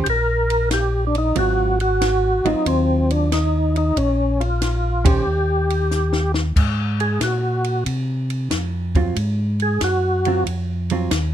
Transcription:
0.04 1.32 A#1 medium
0.04 0.08 G4 medium
0.04 kick soft
0.04 ride medium
0.10 0.69 A#4 loud
0.50 ride soft
0.71 1.05 G4 medium
0.71 snare medium
0.71 hi-hat pedal medium
0.71 ride medium
1.07 1.16 D4 medium
1.15 1.37 D#4 medium
1.15 ride soft
1.35 2.41 G#1 loud
1.35 1.76 F#3 medium
1.35 1.76 C4 medium
1.35 1.76 F4 medium
1.35 1.79 F#4 loud
1.35 kick soft
1.35 ride medium
1.80 2.48 F#4 medium
1.80 ride soft
2.01 snare medium
2.01 hi-hat pedal soft
2.01 ride medium
2.44 2.55 G#1 soft
2.44 3.27 F#3 medium
2.44 3.28 C4 medium
2.44 2.67 D#4 medium
2.44 3.28 F4 medium
2.44 ride soft
2.66 3.92 D#2 medium
2.66 3.12 C4 medium
2.66 kick soft
2.66 ride medium
3.11 3.31 D4 medium
3.11 ride soft
3.32 3.76 D#4 medium
3.32 snare medium
3.32 hi-hat pedal medium
3.32 ride medium
3.76 3.98 D#4 medium
3.76 ride soft
3.96 5.23 A#1 medium
3.96 4.42 C#4 medium
3.96 kick soft
3.96 ride medium
4.40 5.07 F4 medium
4.40 ride soft
4.62 snare medium
4.62 hi-hat pedal medium
4.62 ride medium
5.04 5.24 D#3 medium
5.04 5.24 C#4 medium
5.04 5.24 G4 medium
5.04 6.32 G4 medium
5.04 5.25 C5 medium
5.04 kick medium
5.04 ride medium
5.26 6.53 D#2 medium
5.70 ride soft
5.91 snare soft
5.91 hi-hat pedal medium
6.13 snare medium
6.34 snare medium
6.56 7.19 G#2 medium
6.56 kick medium
6.56 crash medium
7.00 7.21 G#4 medium
7.00 ride soft
7.20 7.84 A#2 medium
7.20 7.84 F#4 medium
7.20 kick soft
7.20 snare medium
7.20 hi-hat pedal soft
7.20 ride medium
7.64 ride soft
7.85 8.49 C3 medium
7.85 kick soft
7.85 ride medium
8.30 ride soft
8.50 9.14 F2 medium
8.50 kick soft
8.50 snare medium
8.50 hi-hat pedal medium
8.50 ride medium
8.95 9.15 F#3 medium
8.95 9.15 C4 medium
8.95 9.15 F4 medium
8.95 kick medium
8.95 ride soft
9.16 9.79 G#2 medium
9.16 kick soft
9.16 ride medium
9.60 9.82 G#4 medium
9.60 ride soft
9.81 10.44 F#2 medium
9.81 10.44 F#4 medium
9.81 kick soft
9.81 snare medium
9.81 hi-hat pedal soft
9.81 ride medium
10.25 10.45 F#3 medium
10.25 10.46 C4 medium
10.25 10.46 F4 medium
10.25 ride soft
10.46 11.09 F2 medium
10.46 kick soft
10.46 ride medium
10.90 11.10 F#3 medium
10.90 11.10 C4 medium
10.90 11.10 F4 medium
10.90 ride soft
11.11 11.33 D#2 medium
11.11 kick soft
11.11 snare medium
11.11 hi-hat pedal medium
11.11 ride medium

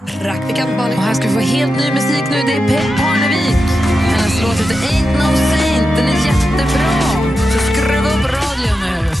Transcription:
0.10 0.34 G2 soft
0.10 2.50 C3 soft
0.10 4.87 C4 soft
0.10 1.34 D#4 medium
0.32 0.53 C3 soft
0.51 0.73 D#3 soft
0.72 0.94 G3 soft
0.92 1.14 D#3 soft
1.13 1.33 C3 soft
1.32 1.53 G2 soft
1.32 1.70 F4 soft
1.52 1.74 C3 soft
1.71 1.94 D#3 soft
1.71 2.36 G4 medium
1.92 2.14 G3 soft
2.13 2.35 D#3 soft
2.33 2.54 C3 soft
2.33 2.55 A#4 medium
2.54 4.88 G#2 soft
2.54 2.75 G#2 soft
2.54 2.94 G#4 medium
2.73 2.95 C3 soft
2.93 3.14 F3 soft
2.93 3.36 G4 medium
3.13 3.34 G#3 soft
3.33 3.54 F3 soft
3.33 4.53 F4 medium
3.53 3.73 C3 soft
3.72 3.93 G#2 soft
3.91 4.13 C3 soft
4.11 4.32 F3 soft
4.30 4.52 G#3 soft
4.51 4.72 F3 soft
4.70 4.89 C3 soft
4.89 5.67 C3 soft
4.89 5.66 G3 soft
4.89 5.67 C4 soft
4.89 6.14 D#4 medium
5.69 7.38 D3 soft
5.69 6.52 G3 soft
5.69 6.49 A#3 soft
6.12 6.54 F4 medium
6.50 7.36 A3 soft
6.50 7.37 C4 soft
6.50 7.16 F#4 medium
7.15 7.35 A4 soft
7.36 8.23 G2 soft
7.36 8.22 G3 soft
7.36 8.21 A#3 soft
7.36 8.23 A4 medium

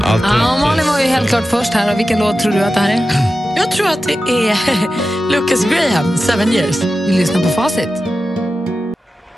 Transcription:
0.00 0.10 A#3 medium
0.06 2.48 F3 medium
0.06 1.28 F3 medium
0.06 2.49 A#3 medium
0.06 1.59 G#4 medium
0.06 2.49 G#4 medium
0.06 2.50 C#5 medium
0.10 0.37 A#4 medium
0.38 2.21 C#4 medium
0.38 0.70 D#5 medium
0.69 0.98 A#3 medium
0.69 1.30 C#5 medium
0.98 1.90 A#3 medium
1.29 2.59 F3 medium
1.29 1.62 C#5 medium
1.60 2.52 G#4 medium
1.60 2.51 F5 medium
1.91 3.43 A#3 medium
2.22 2.59 C#4 medium
2.50 3.73 D#3 medium
2.50 4.93 A#3 medium
2.50 4.94 F#4 medium
2.50 4.04 F#4 medium
2.50 4.95 D#5 medium
2.50 3.13 F#5 loud
2.83 4.66 D#4 medium
3.13 4.36 F#3 medium
3.13 3.72 F#5 medium
3.43 5.90 A#3 medium
3.74 5.04 D#3 medium
4.05 7.55 F#4 medium
4.05 4.21 A#5 medium
4.05 4.21 F#6 medium
4.22 4.51 D#6 medium
4.36 5.59 F#3 medium
4.52 4.96 A#5 medium
4.67 5.04 D#4 medium
4.95 6.20 F#2 medium
4.95 7.38 A#3 medium
4.95 7.39 C#4 medium
4.95 7.40 F#4 medium
4.95 5.62 F#4 medium
5.00 7.41 C#5 medium
5.28 6.51 C#4 medium
5.59 6.81 F#3 medium
5.59 6.18 A#4 medium
5.90 7.13 A#3 medium
6.21 7.50 F#2 medium
6.21 6.47 A#4 medium
6.47 6.54 B4 medium
6.52 7.50 C#4 medium
6.52 6.63 A#4 medium
6.63 6.72 G#4 medium
6.72 6.82 A#4 medium
6.81 7.43 F#3 medium
6.81 7.27 C#5 loud
7.13 8.05 A#3 medium
7.28 8.10 D#5 medium
7.43 8.94 F#2 medium
7.43 8.65 F#3 medium
7.43 8.94 A#3 medium
7.43 8.94 D#4 medium
7.43 8.94 F#4 medium
7.43 8.94 D#5 medium
7.75 8.94 D#4 medium
8.05 8.36 A#3 medium
8.10 8.47 C#5 medium
8.36 8.94 A#3 medium
8.66 8.94 F#3 medium

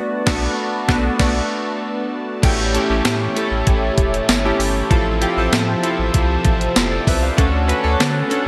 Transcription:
0.00 0.26 A3 medium
0.00 0.26 B3 medium
0.00 0.26 D4 medium
0.00 0.27 F#4 medium
0.00 2.41 F#4 medium
0.00 2.40 B4 medium
0.00 2.41 D5 medium
0.00 2.41 A5 medium
0.26 0.48 B1 loud
0.26 0.47 A3 loud
0.26 0.48 B3 loud
0.26 0.48 D4 medium
0.26 0.48 F#4 loud
0.26 kick loud
0.26 snare loud
0.26 crash medium
0.88 1.10 B1 loud
0.88 1.09 A3 medium
0.88 1.09 B3 loud
0.88 1.10 D4 loud
0.88 1.10 F#4 loud
0.88 kick loud
0.88 snare loud
1.19 1.41 B1 loud
1.19 1.40 A3 loud
1.19 1.41 B3 loud
1.19 1.41 D4 loud
1.19 1.41 F#4 loud
1.19 kick loud
1.19 snare loud
1.19 crash medium
2.42 2.78 A1 loud
2.42 3.36 A2 medium
2.42 3.38 E3 loud
2.42 2.70 A3 medium
2.42 3.35 A3 medium
2.42 2.70 C#4 medium
2.42 2.71 E4 medium
2.42 4.88 G4 medium
2.42 2.71 G4 medium
2.42 4.88 C#5 medium
2.42 4.88 E5 medium
2.42 8.47 A5 loud
2.42 kick loud
2.42 closed hi-hat medium
2.42 crash medium
2.74 2.88 A3 medium
2.74 2.88 C#4 medium
2.74 2.88 E4 medium
2.74 2.89 G4 medium
2.74 closed hi-hat medium
2.90 3.01 A1 medium
2.90 3.31 A3 medium
2.90 3.31 C#4 medium
2.90 3.31 E4 medium
2.90 3.31 G4 medium
3.05 3.28 A2 loud
3.05 snare loud
3.05 closed hi-hat medium
3.05 tambourine medium
3.35 3.66 E3 soft
3.35 3.67 A3 medium
3.35 4.31 A3 medium
3.35 4.31 C#4 medium
3.35 4.31 E4 medium
3.35 4.32 A4 medium
3.35 closed hi-hat medium
3.51 3.63 A1 medium
3.66 3.90 A1 loud
3.66 4.27 A2 medium
3.66 4.29 E3 medium
3.66 4.30 A3 medium
3.66 kick medium
3.66 closed hi-hat medium
3.98 4.21 E1 medium
3.98 kick medium
3.98 closed hi-hat medium
4.14 closed hi-hat medium
4.28 4.52 G1 loud
4.28 4.90 A2 medium
4.28 4.91 E3 medium
4.28 7.39 A3 medium
4.28 snare loud
4.28 closed hi-hat medium
4.28 tambourine medium
4.44 4.85 A3 medium
4.44 4.85 C#4 medium
4.44 4.86 E4 medium
4.44 4.86 G4 loud
4.59 4.83 G1 medium
4.59 open hi-hat medium
4.89 5.26 A1 loud
4.89 5.83 F2 medium
4.89 5.84 C3 medium
4.89 7.35 F3 medium
4.89 5.82 F3 medium
4.89 5.18 C4 medium
4.89 5.18 E4 medium
4.89 5.18 F4 medium
4.89 5.18 A4 loud
4.89 7.35 C5 medium
4.89 7.35 E5 medium
4.89 kick loud
4.89 closed hi-hat medium
5.21 5.35 C4 medium
5.21 5.35 E4 medium
5.21 5.36 F4 medium
5.21 5.36 G4 loud
5.21 closed hi-hat medium
5.37 5.49 A1 medium
5.37 5.78 C4 medium
5.37 5.78 E4 medium
5.37 5.78 F4 medium
5.37 5.78 A4 medium
5.52 5.76 A2 loud
5.52 snare loud
5.52 closed hi-hat medium
5.52 tambourine medium
5.83 6.14 C3 soft
5.83 6.14 F3 medium
5.83 6.78 C4 medium
5.83 6.78 E4 medium
5.83 6.79 F4 medium
5.83 6.77 A4 medium
5.83 closed hi-hat medium
5.99 6.11 A1 medium
6.13 6.38 C2 loud
6.13 6.74 F2 medium
6.13 6.76 C3 medium
6.13 6.78 F3 medium
6.13 kick medium
6.13 closed hi-hat medium
6.45 6.68 A1 medium
6.45 kick medium
6.45 closed hi-hat medium
6.61 closed hi-hat medium
6.76 7.00 F1 loud
6.76 7.38 F2 medium
6.76 7.38 C3 medium
6.76 7.39 F3 medium
6.76 6.92 G4 medium
6.76 6.91 C5 medium
6.76 snare loud
6.76 closed hi-hat medium
6.76 tambourine medium
6.91 7.06 A4 medium
6.91 7.06 D5 medium
7.07 7.31 C2 medium
7.07 7.23 B4 medium
7.07 7.22 E5 medium
7.07 kick medium
7.07 open hi-hat medium
7.22 7.52 C5 medium
7.22 7.52 F5 medium
7.37 7.73 D2 loud
7.37 8.31 D3 medium
7.37 8.34 A3 medium
7.37 7.65 C#4 medium
7.37 7.65 D4 medium
7.37 8.30 D4 medium
7.37 7.65 F#4 medium
7.37 8.47 F#4 medium
7.37 7.65 A4 loud
7.37 8.47 C#5 medium
7.37 8.47 F#5 medium
7.37 kick loud
7.37 closed hi-hat medium
7.68 7.82 C#4 medium
7.68 7.82 D4 medium
7.68 7.82 F#4 medium
7.68 7.82 B4 medium
7.68 closed hi-hat medium
7.83 7.96 D2 loud
7.83 8.24 C#4 medium
7.83 8.25 D4 medium
7.83 8.25 F#4 medium
7.83 8.25 A4 loud
8.00 8.23 D3 loud
8.00 snare loud
8.00 closed hi-hat medium
8.00 tambourine medium
8.29 8.47 C#4 medium
8.29 8.47 D4 medium
8.29 8.47 F#4 medium
8.29 8.47 A4 medium
8.29 closed hi-hat medium
8.34 8.47 A3 medium

